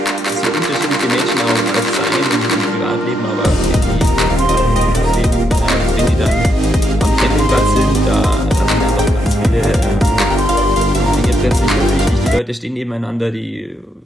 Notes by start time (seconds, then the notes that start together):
Already playing: G3 D4 F4 A#4, riser
0.07 D4 F4 G4 A#4 G5, clap, closed hi-hat
0.17 D4, closed hi-hat
0.26 D4 F4 G4 A#4 F5, clap, closed hi-hat
0.29 closed hi-hat
0.32 F4, closed hi-hat
0.43 G3 D4 F4 G4 A#4 F5, clap, closed hi-hat
0.55 F4, clap
0.63 F5, clap, closed hi-hat
0.74 D4 F4 G4 A#4 F5, clap
0.80 G3 D4 F4 G4 A#4 F5, clap, closed hi-hat
0.84 A#4
0.92 F4, clap
1.01 F5, clap, closed hi-hat
1.11 D4 F4 G4 A#4 F5, clap
1.18 G3 D4 F4 G4 A#4 F5, clap, closed hi-hat
1.22 A#4
1.30 F4, clap
1.38 F5, clap, closed hi-hat
1.49 D4 F4 G4 A#4 F5, clap
1.55 G3 D4 F4 G4 A#4 F5, clap, closed hi-hat
1.67 F4, clap, closed hi-hat
1.76 F5, clap, closed hi-hat
1.79 closed hi-hat
1.82 closed hi-hat
1.86 D4 F4 G4 A#4 F5, clap
1.93 G3 D4 F4 G4 A#4 F5, clap, closed hi-hat
1.97 A#4
2.05 F4, clap
2.12 G3 D4 F4 G4 A#4 F5, clap, closed hi-hat
2.24 F4, clap
2.30 G3 D4 F4 G4 A#4 F5, clap, closed hi-hat
2.34 A#4
2.42 F4, clap
2.49 G3 D4 F4 G4 A#4 F5, clap, closed hi-hat
2.53 A#4
2.61 F4, clap
2.68 G3 D4 F4 A#4
2.87 G3 D4 F4 A#4
3.05 G3 D4 F4
3.09 A#4
3.24 G3 D4 F4 A#4
3.45 D#1 C4 F4 G4 A#4 D#5, kick, closed hi-hat, crash, impact
3.64 closed hi-hat
3.74 D#1 C4 F4 G4 A#4 D#5, kick, closed hi-hat
3.82 D#1 C4 F4 G4 A#4 F5, closed hi-hat
4.01 D#1 C4 F4 G4 A#4 D#5 A#5, kick, closed hi-hat
4.04 closed hi-hat
4.07 closed hi-hat
4.20 D#1 C4 F4 G4 A#4 D#5, clap, closed hi-hat
4.30 D#1 C4 F4 G4 A#4 F5
4.39 C6, closed hi-hat
4.49 D#1 C4 F4 G4 A#4 D#5, closed hi-hat
4.57 D#1 C4 F4 G4 A#4 C5, closed hi-hat
4.76 D#1 C4 F4 G4 A#4 D#5, closed hi-hat
4.81 closed hi-hat
4.94 D#1 C4 F4 G4 A#4 D#5, closed hi-hat
5.05 A#5
5.13 closed hi-hat
5.24 D#1 C4 F4 G4 D#5, kick, closed hi-hat
5.32 D#1 C4 F4 G4 A#4 F5, closed hi-hat
5.51 D#1 C4 F4 G4 A#4 D#5 A#5, kick, closed hi-hat
5.55 closed hi-hat
5.57 closed hi-hat
5.61 A#5
5.70 D#1 C4 F4 G4 A#4 D#5, clap, closed hi-hat
5.80 D#1 C4 F4 G4 A#4 F5
5.89 closed hi-hat
5.99 D#1 C4 F4 G4 A#4 D#5, closed hi-hat
6.07 D#2 C5, kick, closed hi-hat
6.26 D#1 C4 F4 G4 A#4 D#5 F5, kick, closed hi-hat
6.31 closed hi-hat
6.45 G#1 C4 G4 G#4 D#5, kick, closed hi-hat
6.64 closed hi-hat
6.74 G#1 D#4 G4 G#4 D#5, kick, closed hi-hat
6.82 G#1 C4 D#4 G4 G#4 F5, closed hi-hat
7.01 G#1 C4 D#4 G4 G#4 D#5 A#5, kick, closed hi-hat
7.05 closed hi-hat
7.07 closed hi-hat
7.19 G#1 C4 D#4 G4 G#4 D#5, clap, closed hi-hat
7.30 G#1 C4 D#4 G4 G#4 F5
7.38 C6, closed hi-hat
7.49 G#1 C4 D#4 G4 G#4 D#5, closed hi-hat
7.57 G#1 C4 D#4 G4 G#4 C5, closed hi-hat
7.76 G#1 C4 D#4 G4 G#4 D#5, closed hi-hat
7.81 closed hi-hat
7.94 G#1 C4 D#4 G4 G#4 D#5, closed hi-hat
8.14 closed hi-hat
8.24 G#1 C4 D#4 G4 G#4 D#5 C6, kick, closed hi-hat
8.32 G#1 C4 D#4 G4 G#4 F5, closed hi-hat
8.51 G#1 C4 D#4 G4 G#4 D#5 A#5, kick, closed hi-hat
8.54 closed hi-hat
8.57 closed hi-hat
8.69 G#1 C4 D#4 G4 G#4 D#5, clap, closed hi-hat
8.80 G#1 C4 D#4 G4 G#4 F5
8.89 closed hi-hat
8.99 G#1 C4 D#4 G4 G#4 G5, closed hi-hat
9.07 G#1 G5, kick, closed hi-hat
9.26 G#2 C4 D#4 G4 G#4 F5, kick, closed hi-hat
9.31 closed hi-hat
9.45 G1 D4 F4 G4 A#4 F5, kick, closed hi-hat
9.63 closed hi-hat
9.74 G1 G4 F5, kick, closed hi-hat
9.82 G1 D4 F4 G4 A#4 G5, closed hi-hat
10.01 G1 D4 F4 G4 A#4 F5 A#5, kick, closed hi-hat
10.05 closed hi-hat
10.07 closed hi-hat
10.20 G1 D4 F4 G4 A#4 F5, clap, closed hi-hat
10.30 G1 D4 F4 G4 A#4 G5
10.38 C6, closed hi-hat
10.49 G1 D4 F4 G4 A#4 F5, closed hi-hat
10.57 G1 D4 F4 G4 A#4 D5, closed hi-hat
10.76 G1 D4 F4 G4 A#4 F5, closed hi-hat
10.81 closed hi-hat
10.95 G1 D4 F4 G4 A#4 F5, closed hi-hat
11.05 A#5
11.13 closed hi-hat
11.24 G1 F4 G4 A#4 F5, kick, closed hi-hat
11.32 G1 D4 F4 G4 A#4 G5, closed hi-hat
11.51 G1 D4 F4 G4 A#4 F5 A#5, kick, closed hi-hat
11.55 closed hi-hat
11.57 closed hi-hat
11.61 A#5
11.70 G1 D4 F4 G4 A#4 F5, clap, closed hi-hat
11.80 G1 D4 F4 G4 A#4 G5
11.89 closed hi-hat
11.99 G1 D4 F4 G4 A#4 F5, closed hi-hat
12.07 G2 D4 F4 G4 A#4 D5, kick, closed hi-hat
12.26 G2 D4 F4 G4 A#4 F5, kick, closed hi-hat
12.31 closed hi-hat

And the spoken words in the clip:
so unterschiedlich die Menschen auch, auch sein im, im Privatleben, aber wenn die, oder auch im Berufsleben, ähm, wenn die dann am Campingplatz sind, da, da sind einfach ganz viele, ähm, viele Dinge plötzlich unwichtig. Die Leute stehen nebeneinander, die